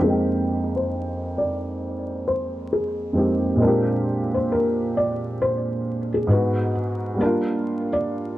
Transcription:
0.00 F2 G#3 A#3
0.04 C4 D#4 G#4
0.10 G5
0.76 C5
1.38 D5
2.28 C5
2.73 G#4
3.13 F2 G#3 A#3 C4
3.17 D#4 G4
3.56 A#2 G#3
3.60 C4 D4 A#4
3.65 F4 G4
4.34 C5
4.52 A#4
4.97 D5
5.42 C5
6.14 G#4
6.27 G#2 G#3 B3 B4
6.32 D#4 F#4
7.14 G3 A#3
7.21 D4 A#4
7.26 F4
7.93 D5

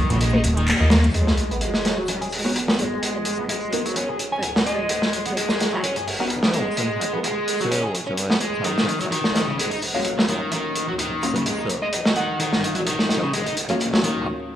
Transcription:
0.10 A#1 C#3, closed hi-hat
0.21 G#3, closed hi-hat
0.34 D#4, high conga
0.44 D#1, closed hi-hat
0.57 D#3, closed hi-hat
0.68 clap, closed hi-hat, high conga
0.80 D#2 D#4
0.90 A#3, snare, closed hi-hat, low conga
1.04 closed hi-hat, high conga
1.14 G#3, closed hi-hat, sub drop
1.27 snare
1.37 closed hi-hat
1.51 B3, closed hi-hat
1.61 G#3, closed hi-hat
1.74 snare
1.85 snare, closed hi-hat
1.98 F#3
2.08 C#4, closed hi-hat
2.21 G#4, closed hi-hat
2.32 open hi-hat
2.45 B3 C#4 D#4 F#4 A#4
2.56 closed hi-hat
2.68 B3, snare
2.79 G#3, closed hi-hat
3.02 G#3, closed hi-hat
3.25 closed hi-hat
3.39 B3
3.49 G#3, closed hi-hat
3.73 B3 D#4 F#4 A#4, closed hi-hat
3.85 F#3, closed hi-hat
3.96 C#4, closed hi-hat
4.09 G#4
4.19 closed hi-hat
4.32 C#4 G#5
4.43 G#5, closed hi-hat
4.56 B3, snare
4.66 G#3 D#5, closed hi-hat
4.89 G#3, closed hi-hat
5.02 snare
5.13 closed hi-hat
5.26 B3, closed hi-hat
5.37 G#3, closed hi-hat
5.49 snare
5.60 snare, closed hi-hat
5.73 F#3
5.83 C#4, closed hi-hat
5.96 G#4, closed hi-hat
6.07 closed hi-hat, open hi-hat
6.20 B3 C#4 D#4 F#4 A#4
6.30 closed hi-hat
6.43 B3, snare
6.54 G#3, closed hi-hat
6.77 G#3, closed hi-hat
7.01 closed hi-hat
7.13 B3
7.24 G#3, closed hi-hat
7.48 closed hi-hat
7.60 F#3, closed hi-hat
7.71 C#4, closed hi-hat
7.83 G#4
7.95 closed hi-hat
8.07 C#4
8.17 closed hi-hat
8.30 B3, snare
8.41 G#3, closed hi-hat
8.64 D#3, closed hi-hat
8.78 snare
8.89 closed hi-hat
9.01 F#3, closed hi-hat
9.11 D#3, closed hi-hat
9.24 snare
9.35 snare, closed hi-hat
9.48 C#3
9.59 G#3, closed hi-hat
9.71 D#4, closed hi-hat
9.82 open hi-hat
9.95 F#3 G#3 A#3 C#4 F4
10.05 closed hi-hat
10.18 F#3, snare
10.28 D#3, closed hi-hat
10.52 D#3, closed hi-hat
10.76 closed hi-hat
10.88 F#3
10.99 D#3, closed hi-hat
11.23 F#3 A#3 C#4 F4, closed hi-hat
11.35 C#3, closed hi-hat
11.46 G#3, closed hi-hat
11.58 D#4
11.70 closed hi-hat
11.82 G#3 D#5
11.93 D#5, closed hi-hat
12.05 F#3, snare
12.16 D#3 F#5, closed hi-hat
12.40 D#3, closed hi-hat
12.53 snare
12.64 closed hi-hat
12.75 F#3, closed hi-hat
12.87 D#3, closed hi-hat
12.99 snare
13.09 snare, closed hi-hat
13.23 C#3
13.33 G#3, closed hi-hat
13.46 D#4, closed hi-hat
13.57 closed hi-hat
13.69 F#3 G#3 A#3 C#4 F4, closed hi-hat
13.81 closed hi-hat
13.93 F#3, snare
14.04 D#3, closed hi-hat
14.17 closed hi-hat

